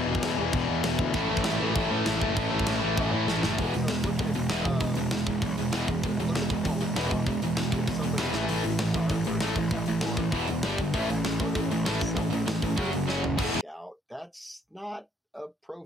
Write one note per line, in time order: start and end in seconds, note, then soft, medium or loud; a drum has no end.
0.00 0.37 E2 medium
0.00 0.37 B2 loud
0.00 0.36 E3 loud
0.07 0.19 E1 medium
0.07 0.22 E2 medium
0.07 0.22 B2 medium
0.07 0.24 E3 medium
0.15 kick medium
0.22 0.35 E1 medium
0.22 0.37 E2 medium
0.22 0.36 B2 loud
0.22 0.36 E3 loud
0.22 snare loud
0.22 crash medium
0.37 0.50 E1 medium
0.37 0.51 E2 medium
0.37 0.52 B2 medium
0.37 0.53 E3 loud
0.52 0.66 E1 medium
0.52 0.68 E2 loud
0.52 0.67 B2 loud
0.52 0.68 E3 loud
0.52 kick loud
0.52 crash medium
0.68 0.81 E2 medium
0.68 0.83 E2 medium
0.68 0.84 B2 medium
0.68 0.84 E3 medium
0.84 0.96 E1 medium
0.84 0.99 E2 medium
0.84 0.98 B2 loud
0.84 0.98 E3 loud
0.84 snare loud
0.84 crash medium
0.99 1.11 D2 medium
0.99 1.14 E2 medium
0.99 1.13 B2 medium
0.99 1.14 E3 loud
0.99 kick medium
1.14 1.27 A1 loud
1.14 1.31 A2 loud
1.14 1.29 A2 loud
1.14 1.29 E3 loud
1.14 1.30 E3 loud
1.14 1.29 A3 loud
1.14 1.30 A3 loud
1.14 1.29 C#4 loud
1.14 1.29 E4 loud
1.14 kick loud
1.14 crash medium
1.29 1.43 A1 medium
1.29 1.45 A2 medium
1.29 1.44 A2 medium
1.29 1.45 E3 medium
1.29 1.44 E3 medium
1.29 1.45 A3 medium
1.29 1.45 A3 loud
1.29 1.46 C#4 loud
1.29 1.46 E4 loud
1.37 kick medium
1.44 1.58 A1 medium
1.44 1.61 A2 loud
1.44 1.60 A2 loud
1.44 1.61 E3 loud
1.44 1.60 A3 loud
1.44 1.59 C#4 loud
1.44 1.60 E4 loud
1.44 snare loud
1.44 crash medium
1.60 1.73 A1 medium
1.60 1.74 A2 medium
1.60 1.75 E3 medium
1.60 1.76 E3 medium
1.60 1.74 A3 loud
1.60 1.75 A3 medium
1.60 1.76 C#4 medium
1.60 1.77 E4 medium
1.75 1.88 A1 medium
1.75 1.90 A2 medium
1.75 1.92 A2 loud
1.75 1.91 E3 loud
1.75 1.92 E3 loud
1.75 1.89 A3 loud
1.75 1.91 A3 loud
1.75 1.90 C#4 loud
1.75 1.90 E4 loud
1.75 kick loud
1.75 crash medium
1.90 2.03 A2 medium
1.90 2.04 A2 medium
1.90 2.05 A2 medium
1.90 2.05 E3 medium
1.90 2.06 E3 medium
1.90 2.05 A3 medium
1.90 2.06 A3 medium
1.90 2.06 C#4 medium
1.90 2.08 E4 medium
2.05 2.18 A1 medium
2.05 2.20 A2 loud
2.05 2.22 A2 loud
2.05 2.21 E3 loud
2.05 2.23 E3 medium
2.05 2.19 A3 loud
2.05 2.22 A3 medium
2.05 2.21 C#4 loud
2.05 2.21 E4 loud
2.05 snare loud
2.05 crash medium
2.20 2.34 F#1 loud
2.20 2.33 A2 medium
2.20 2.36 A2 medium
2.20 2.33 E3 medium
2.20 2.37 E3 medium
2.20 2.34 A3 loud
2.20 2.37 A3 medium
2.20 2.37 C#4 medium
2.20 2.38 E4 loud
2.20 kick medium
2.35 2.49 A1 loud
2.35 2.50 A2 loud
2.35 2.54 A2 loud
2.35 2.50 E3 loud
2.35 2.53 E3 loud
2.35 2.49 A3 loud
2.35 2.53 A3 loud
2.35 kick loud
2.35 crash medium
2.39 2.52 C#4 loud
2.39 2.52 E4 loud
2.50 2.64 A1 medium
2.50 2.64 A2 medium
2.50 2.65 E3 medium
2.50 2.66 E3 medium
2.50 2.65 A3 medium
2.50 2.67 A3 medium
2.50 2.67 C#4 loud
2.50 2.68 E4 loud
2.55 2.66 A2 medium
2.59 kick medium
2.66 2.79 A1 medium
2.66 2.80 A2 medium
2.66 2.84 A2 loud
2.66 2.79 E3 loud
2.66 2.83 E3 loud
2.66 2.79 A3 loud
2.66 2.83 A3 loud
2.66 2.82 C#4 loud
2.66 2.82 E4 loud
2.66 snare loud
2.66 crash medium
2.80 2.95 A1 medium
2.80 2.95 A2 medium
2.80 2.95 E3 medium
2.80 2.95 A3 medium
2.80 2.98 A3 medium
2.80 2.98 C#4 medium
2.80 2.99 E4 medium
2.84 2.97 A2 medium
2.84 2.98 E3 medium
2.96 3.10 A1 medium
2.96 3.11 A2 medium
2.96 3.15 A2 medium
2.96 3.10 E3 loud
2.96 3.14 E3 medium
2.96 3.10 A3 loud
2.96 3.14 A3 medium
2.96 3.13 C#4 loud
2.96 kick loud
2.96 crash medium
3.00 3.13 E4 loud
3.11 3.25 A2 medium
3.11 3.26 A2 medium
3.11 3.26 E3 medium
3.11 3.26 A3 medium
3.11 3.29 A3 medium
3.11 3.29 C#4 medium
3.11 3.29 E4 medium
3.16 3.27 A2 medium
3.16 3.28 E3 medium
3.27 3.40 A1 medium
3.27 3.42 A2 loud
3.27 3.45 A2 medium
3.27 3.42 E3 loud
3.27 3.44 E3 medium
3.27 3.41 A3 loud
3.27 3.44 A3 medium
3.27 3.43 C#4 loud
3.27 3.43 E4 loud
3.27 snare medium
3.42 3.56 F#1 medium
3.42 3.58 A2 medium
3.42 3.59 A2 medium
3.42 3.57 E3 medium
3.42 3.58 E3 medium
3.42 3.57 A3 medium
3.42 3.58 A3 medium
3.42 3.58 C#4 medium
3.42 3.58 E4 medium
3.42 snare medium
3.58 3.71 E1 medium
3.58 3.73 E2 medium
3.58 3.73 B2 medium
3.58 3.73 E3 medium
3.58 3.74 G#3 medium
3.58 3.74 B3 medium
3.58 kick medium
3.58 open hi-hat medium
3.74 3.87 E1 medium
3.74 3.87 E2 medium
3.74 3.87 B2 medium
3.74 3.88 E3 medium
3.74 3.88 G#3 medium
3.74 open hi-hat medium
3.88 4.02 E1 medium
3.88 4.02 E2 medium
3.88 4.03 B2 medium
3.88 4.03 E3 medium
3.88 4.03 G#3 medium
3.88 snare loud
3.88 open hi-hat medium
4.03 4.17 E1 medium
4.03 4.18 E2 medium
4.03 4.18 B2 medium
4.03 4.18 E3 medium
4.03 4.18 G#3 medium
4.03 kick medium
4.03 open hi-hat medium
4.19 4.32 E1 medium
4.19 4.33 E2 medium
4.19 4.34 B2 medium
4.19 4.33 E3 medium
4.19 4.33 G#3 medium
4.19 kick medium
4.19 open hi-hat medium
4.34 4.48 E1 medium
4.34 4.49 E2 medium
4.34 4.49 B2 medium
4.34 4.48 E3 medium
4.34 4.49 G#3 medium
4.34 open hi-hat medium
4.50 4.62 E1 medium
4.50 4.64 E2 medium
4.50 4.65 B2 loud
4.50 4.64 E3 medium
4.50 4.65 E3 medium
4.50 4.65 G#3 medium
4.50 4.65 B3 medium
4.50 snare loud
4.50 open hi-hat medium
4.65 4.78 E1 medium
4.65 4.79 E2 medium
4.65 4.80 B2 medium
4.65 4.79 E3 medium
4.65 4.80 G#3 medium
4.65 kick medium
4.65 open hi-hat medium
4.80 4.93 E1 medium
4.80 4.95 E2 medium
4.80 4.95 B2 medium
4.80 4.94 E3 medium
4.80 4.95 G#3 medium
4.80 kick medium
4.80 open hi-hat medium
4.95 5.08 E1 medium
4.95 5.11 E2 medium
4.95 5.11 B2 medium
4.95 5.10 E3 medium
4.95 5.11 G#3 medium
4.95 open hi-hat medium
5.11 5.23 E1 medium
5.11 5.26 E2 medium
5.11 5.26 B2 medium
5.11 5.25 E3 medium
5.11 5.25 G#3 medium
5.11 snare loud
5.11 open hi-hat medium
5.26 5.39 E1 medium
5.26 5.41 E2 medium
5.26 5.41 B2 medium
5.26 5.40 E3 medium
5.26 5.40 G#3 medium
5.26 kick medium
5.26 open hi-hat soft
5.42 5.55 B1 medium
5.42 5.56 E2 medium
5.42 5.57 B2 medium
5.42 5.56 E3 medium
5.42 5.56 G#3 medium
5.42 kick medium
5.42 open hi-hat medium
5.57 5.70 E1 medium
5.57 5.72 E2 medium
5.57 5.72 B2 medium
5.57 5.71 E3 medium
5.57 5.72 G#3 medium
5.57 open hi-hat medium
5.72 5.85 E1 medium
5.72 5.88 E2 medium
5.72 5.88 B2 loud
5.72 5.87 E3 medium
5.72 5.88 E3 medium
5.72 5.87 G#3 medium
5.72 5.87 B3 medium
5.72 snare loud
5.72 open hi-hat medium
5.88 6.01 E1 medium
5.88 6.03 E2 medium
5.88 6.03 B2 medium
5.88 6.02 E3 medium
5.88 6.02 G#3 medium
5.88 kick medium
5.88 open hi-hat medium
6.03 6.16 E1 medium
6.03 6.18 E2 medium
6.03 6.18 B2 medium
6.03 6.17 E3 medium
6.03 6.17 G#3 medium
6.03 kick medium
6.03 open hi-hat medium
6.19 6.31 E1 medium
6.19 6.33 E2 medium
6.19 6.33 B2 medium
6.19 6.33 E3 medium
6.19 6.33 G#3 medium
6.19 open hi-hat medium
6.33 6.46 E1 medium
6.33 6.49 E2 medium
6.33 6.49 B2 medium
6.33 6.48 E3 medium
6.33 6.49 G#3 medium
6.33 snare medium
6.33 open hi-hat medium
6.49 6.62 E1 medium
6.49 6.63 E2 medium
6.49 6.64 B2 medium
6.49 6.63 E3 medium
6.49 6.63 G#3 medium
6.49 kick medium
6.49 open hi-hat medium
6.65 6.78 E1 medium
6.65 6.78 E2 medium
6.65 6.79 B2 medium
6.65 6.79 E3 medium
6.65 6.79 G#3 medium
6.65 kick medium
6.65 open hi-hat medium
6.81 6.93 E1 medium
6.81 6.94 E2 medium
6.81 6.94 B2 medium
6.81 6.94 E3 medium
6.81 6.94 G#3 medium
6.81 open hi-hat medium
6.96 7.08 E1 medium
6.96 7.10 E2 medium
6.96 7.10 B2 loud
6.96 7.10 E3 medium
6.96 7.11 E3 medium
6.96 7.10 G#3 medium
6.96 7.11 B3 medium
6.96 snare loud
6.96 open hi-hat medium
7.11 7.24 E1 medium
7.11 7.25 E2 medium
7.11 7.25 B2 medium
7.11 7.25 E3 medium
7.11 7.25 G#3 medium
7.11 kick medium
7.11 open hi-hat medium
7.26 7.39 E1 medium
7.26 7.41 E2 medium
7.26 7.41 B2 medium
7.26 7.40 E3 medium
7.26 7.40 G#3 medium
7.26 kick medium
7.26 open hi-hat medium
7.42 7.54 E1 medium
7.42 7.56 E2 medium
7.42 7.56 B2 medium
7.42 7.55 E3 medium
7.42 7.56 G#3 medium
7.42 open hi-hat medium
7.57 7.70 E1 medium
7.57 7.72 E2 medium
7.57 7.72 B2 medium
7.57 7.70 E3 medium
7.57 7.71 G#3 medium
7.57 snare loud
7.57 open hi-hat medium
7.72 7.85 E1 medium
7.72 7.86 E2 medium
7.72 7.87 B2 medium
7.72 7.86 E3 medium
7.72 7.86 G#3 medium
7.72 kick medium
7.72 open hi-hat medium
7.87 8.00 B1 medium
7.87 8.02 E2 medium
7.87 8.02 B2 medium
7.87 8.01 E3 medium
7.87 8.01 G#3 medium
7.87 kick medium
7.87 open hi-hat medium
8.02 8.15 E1 medium
8.02 8.17 E2 medium
8.02 8.17 B2 medium
8.02 8.16 E3 medium
8.02 8.16 G#3 medium
8.02 open hi-hat medium
8.18 8.31 E1 medium
8.18 8.33 E2 medium
8.18 8.33 B2 medium
8.18 8.32 E3 medium
8.18 8.33 E3 medium
8.18 8.33 G#3 medium
8.18 8.33 B3 loud
8.18 snare loud
8.18 open hi-hat medium
8.33 8.46 A1 medium
8.33 8.48 A2 medium
8.33 8.48 E3 loud
8.33 8.48 E3 medium
8.33 8.48 A3 medium
8.33 8.49 A3 medium
8.33 snare medium
8.49 8.61 A1 medium
8.49 8.63 A2 medium
8.49 8.63 E3 medium
8.49 8.64 E3 medium
8.49 8.64 A3 medium
8.49 8.64 A3 loud
8.49 open hi-hat medium
8.64 8.76 A1 medium
8.64 8.78 A2 medium
8.64 8.79 A2 medium
8.64 8.78 E3 medium
8.64 8.79 E3 medium
8.64 open hi-hat medium
8.79 8.92 A1 medium
8.79 8.93 A2 medium
8.79 8.94 A2 medium
8.79 8.93 E3 medium
8.79 8.94 E3 medium
8.79 snare loud
8.79 open hi-hat medium
8.94 9.07 A1 medium
8.94 9.08 A2 medium
8.94 9.09 E3 medium
8.94 kick medium
8.94 open hi-hat medium
9.09 9.22 A1 medium
9.09 9.24 A2 medium
9.09 9.24 E3 medium
9.09 kick medium
9.09 open hi-hat medium
9.24 9.38 A1 medium
9.24 9.40 A2 medium
9.24 9.40 E3 medium
9.24 open hi-hat medium
9.40 9.53 A1 medium
9.40 9.55 A2 medium
9.40 9.56 A2 medium
9.40 9.56 E3 medium
9.40 9.56 A3 loud
9.40 snare medium
9.40 open hi-hat medium
9.56 9.69 A1 medium
9.56 9.70 A2 medium
9.56 9.71 A2 medium
9.56 9.70 E3 medium
9.56 9.71 E3 medium
9.56 kick medium
9.56 open hi-hat medium
9.71 9.83 A1 medium
9.71 9.86 A2 medium
9.71 9.86 E3 medium
9.71 kick medium
9.71 open hi-hat medium
9.86 9.99 A1 medium
9.86 10.01 A2 medium
9.86 10.01 E3 medium
9.86 open hi-hat medium
10.01 10.15 A1 medium
10.01 10.16 A2 medium
10.01 10.16 E3 medium
10.01 snare loud
10.01 open hi-hat medium
10.17 10.30 A1 medium
10.17 10.31 A2 medium
10.17 10.32 A2 medium
10.17 10.31 E3 medium
10.17 10.32 E3 medium
10.17 kick medium
10.17 open hi-hat medium
10.32 10.45 E1 medium
10.32 10.47 E2 medium
10.32 10.47 B2 loud
10.32 10.47 E3 loud
10.32 10.47 E3 medium
10.32 10.48 B3 medium
10.32 10.48 E4 medium
10.32 kick medium
10.32 open hi-hat medium
10.48 10.61 E1 medium
10.48 10.62 E2 medium
10.48 10.62 B2 medium
10.48 10.62 E3 medium
10.48 10.62 B3 medium
10.48 open hi-hat medium
10.63 10.76 G1 medium
10.63 10.78 G2 loud
10.63 10.78 D3 medium
10.63 10.78 G3 medium
10.63 10.78 G3 loud
10.63 10.78 D4 medium
10.63 10.79 G4 loud
10.63 snare loud
10.63 open hi-hat medium
10.78 10.91 G1 medium
10.78 10.92 G2 medium
10.78 10.93 D3 medium
10.78 10.93 G3 medium
10.78 10.93 D4 medium
10.78 kick medium
10.78 open hi-hat medium
10.94 11.06 A1 medium
10.94 11.08 A2 medium
10.94 11.08 E3 medium
10.94 11.08 A3 medium
10.94 11.09 C#4 medium
10.94 11.09 E4 medium
10.94 kick medium
10.94 open hi-hat medium
11.08 11.21 A1 medium
11.08 11.23 A2 medium
11.08 11.23 E3 medium
11.08 11.23 A3 medium
11.08 11.23 C#4 medium
11.08 open hi-hat medium
11.24 11.37 A1 medium
11.24 11.39 A2 medium
11.24 11.39 E3 medium
11.24 11.38 A3 medium
11.24 11.38 C#4 medium
11.24 snare loud
11.24 open hi-hat medium
11.40 11.53 A1 medium
11.40 11.54 A2 medium
11.40 11.54 E3 medium
11.40 11.54 A3 medium
11.40 11.54 C#4 medium
11.40 kick medium
11.40 open hi-hat medium
11.55 11.68 A1 medium
11.55 11.69 A2 medium
11.55 11.70 E3 medium
11.55 11.69 A3 medium
11.55 11.69 C#4 medium
11.55 kick medium
11.55 open hi-hat medium
11.71 11.83 A1 medium
11.71 11.85 A2 medium
11.71 11.85 E3 medium
11.71 11.84 A3 medium
11.71 11.84 C#4 medium
11.71 open hi-hat medium
11.85 11.99 A1 medium
11.85 12.00 A2 medium
11.85 12.01 E3 medium
11.85 11.99 A3 medium
11.85 12.01 A3 medium
11.85 12.00 C#4 medium
11.85 12.00 E4 loud
11.85 snare loud
11.85 open hi-hat medium
12.01 12.14 A1 medium
12.01 12.15 A2 medium
12.01 12.15 E3 medium
12.01 12.14 A3 medium
12.01 12.15 C#4 medium
12.01 kick medium
12.01 open hi-hat medium
12.16 12.29 A1 medium
12.16 12.31 A2 medium
12.16 12.31 E3 medium
12.16 12.29 A3 medium
12.16 12.30 C#4 medium
12.16 kick medium
12.16 open hi-hat medium
12.30 12.44 A1 medium
12.30 12.46 A2 medium
12.30 12.46 E3 medium
12.30 12.45 A3 medium
12.30 12.45 C#4 medium
12.30 open hi-hat medium
12.46 12.60 A1 medium
12.46 12.61 A2 medium
12.46 12.61 E3 medium
12.46 12.61 A3 medium
12.46 12.61 C#4 medium
12.46 snare loud
12.46 open hi-hat medium
12.62 12.75 A1 medium
12.62 12.76 A2 medium
12.62 12.77 E3 medium
12.62 12.76 A3 medium
12.62 12.76 C#4 medium
12.62 kick medium
12.62 open hi-hat medium
12.76 12.90 F#1 medium
12.76 12.91 F#2 medium
12.76 12.92 C#3 medium
12.76 12.91 F#3 medium
12.76 12.92 F#3 loud
12.76 12.92 C#4 medium
12.76 12.92 F#4 medium
12.76 kick medium
12.76 open hi-hat medium
12.92 13.06 F#1 medium
12.92 13.06 F#2 medium
12.92 13.06 C#3 medium
12.92 13.06 F#3 medium
12.92 13.07 C#4 medium
12.92 open hi-hat medium
13.07 13.21 F#1 medium
13.07 13.22 F#2 medium
13.07 13.22 C#3 loud
13.07 13.21 F#3 medium
13.07 13.23 F#3 medium
13.07 13.22 C#4 medium
13.07 13.23 F#4 medium
13.07 snare medium
13.23 13.36 F#1 medium
13.23 13.37 F#2 medium
13.23 13.37 C#3 medium
13.23 13.37 F#3 medium
13.23 13.37 C#4 medium
13.23 floor tom medium
13.37 13.48 E1 loud
13.37 13.53 E2 medium
13.37 13.53 B2 loud
13.37 13.54 E3 loud
13.37 13.53 E3 loud
13.37 13.53 G#3 loud
13.37 13.53 B3 loud
13.37 13.52 E4 loud
13.37 kick loud
13.37 crash loud
13.37 crash medium
13.53 13.61 E1 loud
13.53 13.61 E2 medium
13.53 13.61 B2 medium
13.53 13.61 E3 medium
13.53 13.61 G#3 medium
13.53 13.61 B3 loud
13.53 13.61 E4 loud
13.53 crash medium